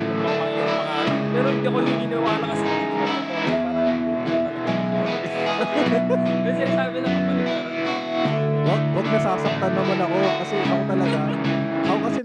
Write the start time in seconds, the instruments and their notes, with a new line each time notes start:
Already playing: fingered electric bass A1, twelve-string acoustic guitar D3 E3 A3 E4 F#4, overdriven electric guitar D3 F#3 A3
0.27 overdriven electric guitar D4
0.66 twelve-string acoustic guitar A3 E4 F#4, overdriven electric guitar E4
1.06 fingered electric bass C#2, twelve-string acoustic guitar C#3 E3 C#4 D#4 G#4, overdriven electric guitar C#3
1.48 overdriven electric guitar E3
1.86 fingered electric bass C#2, twelve-string acoustic guitar E3 C#4 D#4 G#4, overdriven electric guitar E3
2.27 fingered electric bass G#1, twelve-string acoustic guitar C#3 E3 C#4 D#4 G#4, overdriven electric guitar G#3
2.66 overdriven electric guitar D#4
3.06 twelve-string acoustic guitar C#4 G#4, overdriven electric guitar E4
3.46 overdriven electric guitar E2, fingered electric bass E2, twelve-string acoustic guitar E3 B3 E4 G#4
3.86 overdriven electric guitar B2
4.26 fingered electric bass E2, twelve-string acoustic guitar E3 B3 E4 G#4, overdriven electric guitar E3
4.67 fingered electric bass B1, twelve-string acoustic guitar E3 B3 E4 G#4, overdriven electric guitar G#3
5.06 overdriven electric guitar B3
5.45 twelve-string acoustic guitar B3 E4 G#4, overdriven electric guitar G#4
5.86 fingered electric bass B1, twelve-string acoustic guitar B2 E3 B3 E4 F#4, overdriven electric guitar B2
6.26 overdriven electric guitar E3
6.65 fingered electric bass B1, twelve-string acoustic guitar E3 B3 E4 F#4, overdriven electric guitar E3
7.05 fingered electric bass F#2, twelve-string acoustic guitar B2 E3 B3 E4 F#4, overdriven electric guitar B3
7.46 overdriven electric guitar E4
7.85 twelve-string acoustic guitar B3 E4 F#4, overdriven electric guitar F#4
8.25 fingered electric bass D2, overdriven electric guitar D3, twelve-string acoustic guitar D3 E3 A3 E4 F#4
8.66 overdriven electric guitar A3
9.05 fingered electric bass D2, overdriven electric guitar D3, twelve-string acoustic guitar E3 A3 E4 F#4
9.45 fingered electric bass A1, twelve-string acoustic guitar D3 E3 A3 E4 F#4, overdriven electric guitar A3
9.85 overdriven electric guitar E4
10.24 twelve-string acoustic guitar A3 E4 F#4, overdriven electric guitar F#4
10.65 fingered electric bass C#2, overdriven electric guitar C#3, twelve-string acoustic guitar C#3 E3 C#4 D#4 G#4
11.05 overdriven electric guitar E3
11.44 fingered electric bass C#2, twelve-string acoustic guitar E3 C#4 D#4 G#4, overdriven electric guitar E3
11.84 fingered electric bass G#1, twelve-string acoustic guitar C#3 E3 C#4 D#4 G#4, overdriven electric guitar G#3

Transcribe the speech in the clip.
yung kapang yung pangalan ko pero hindi ako uh. naniniwala kasi hindi naman totoo eh. parang ang bobo ko talaga maglaro eh. pero sinasabi nila kabaligtaran daw ganyan pero wag, wag nasasaktan naman ako kasi ako talaga ako kasi